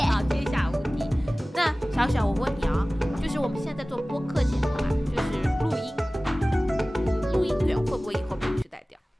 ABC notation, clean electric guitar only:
X:1
M:4/4
L:1/16
Q:"Swing 16ths" 1/4=111
K:Bm
V:1 name="Clean electric guitar"
z2 d B z d z e z d z B z A z B | z2 c B A z B z2 c A z2 B A z | z2 A B A z B B z A A z2 G z G | z2 A B A z B B z A A z c2 z2 |]